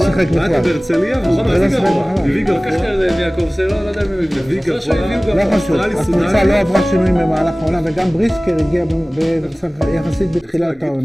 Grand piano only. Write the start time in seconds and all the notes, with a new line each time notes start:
0.00 D3 A3 C#4 C#5
0.51 B3 B4
0.93 D4 D5
1.23 D3 F#3 G#3 C#4 E4 E5
1.79 G5
1.84 G#4 G#5
2.15 G#3 B3 C#4
2.46 F#4 F#5
3.07 E4 E5
3.69 F3 D4 E4 D5
4.90 D3 A3 C#4 C#5
5.11 E4 E5
5.32 D4 D5
5.52 C#4 C#5
5.72 B3 B4
5.94 A3 A4
6.13 D3 F#3 G#3 C#4 D4 D5
6.34 C#4 C#5
6.54 B3 B4
6.75 C#4 C#5
6.95 E4 E5
7.06 G#3 B3 C#4
7.15 F#4 F#5
7.37 E4 E5
8.29 E4 E5
8.60 F3 D4 E4
9.81 D3 A3 C#4 C#5